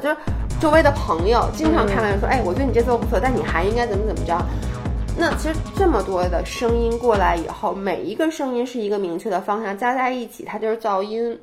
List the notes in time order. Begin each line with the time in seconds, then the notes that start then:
0.27 G#2 G#3 B3, kick, closed hi-hat, shaker
0.38 A2 G#4, shaker
0.50 G#1 B2, open hi-hat, ride, shaker
0.62 closed hi-hat, shaker
0.73 G#1, kick, closed hi-hat, shaker
0.85 G#2, shaker
0.96 B1 G#2, open hi-hat, ride, shaker
1.08 closed hi-hat, shaker
1.19 G#2, kick, closed hi-hat, shaker
1.31 D#5, shaker
1.42 F#1 G#2, open hi-hat, ride, shaker
1.54 G#3, closed hi-hat, shaker
1.65 G#1 G#2, kick, clap, closed hi-hat, shaker
1.77 A2, shaker
1.88 F#1 B2, open hi-hat, ride, shaker
1.94 B5
1.99 closed hi-hat, shaker
2.11 G#1, kick, closed hi-hat, shaker
2.22 G#2, shaker
2.33 G#1 G#2, open hi-hat, ride, shaker
2.45 closed hi-hat, shaker
2.56 G#2, kick, closed hi-hat, shaker
2.68 G#2, shaker
2.79 B1 G#2, open hi-hat, ride, shaker
2.91 G#3, closed hi-hat, shaker
3.02 G#2, kick, closed hi-hat, shaker
3.14 A2, shaker
3.25 F#1 B2, open hi-hat, ride, shaker
3.37 closed hi-hat, shaker
3.48 G#1, kick, clap, closed hi-hat, shaker
3.60 G#2, shaker
3.71 F#1 G#2, open hi-hat, ride, shaker
3.83 closed hi-hat, shaker
3.94 G#2, kick, closed hi-hat, shaker
4.06 shaker
4.17 G#1 G#2, open hi-hat, ride, shaker
4.28 G#3, closed hi-hat, shaker
4.40 G#2, kick, closed hi-hat, shaker
4.51 G#2 A2, shaker
4.62 B1 B2, open hi-hat, ride, shaker
4.67 C#6
4.74 closed hi-hat, shaker
4.85 G#1, kick, closed hi-hat, shaker
4.97 G#2, shaker
5.08 F#1 G#2, open hi-hat, ride, shaker
5.20 closed hi-hat, shaker
5.31 G#1 G#2, kick, clap, closed hi-hat, shaker
5.43 shaker
5.54 F#1 G#2, open hi-hat, ride, shaker
5.66 G#3, closed hi-hat, shaker
5.77 kick, closed hi-hat, shaker
5.89 shaker
6.00 open hi-hat, ride, shaker
6.12 closed hi-hat, shaker
6.23 kick, closed hi-hat, shaker
6.35 shaker
6.46 open hi-hat, ride, shaker
6.57 closed hi-hat, shaker
6.69 kick, closed hi-hat, shaker
6.80 shaker
6.91 open hi-hat, ride, shaker
7.03 closed hi-hat, shaker
7.14 kick, clap, closed hi-hat, shaker
7.26 shaker
7.37 open hi-hat, ride, shaker
7.49 closed hi-hat, shaker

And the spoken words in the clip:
就是周围的朋友经常看到说，哎，我觉得你这做不错，但你还应该怎么怎么着。那其实这么多的声音过来以后，每一个声音是一个明确的方向，加在一起它就是噪音。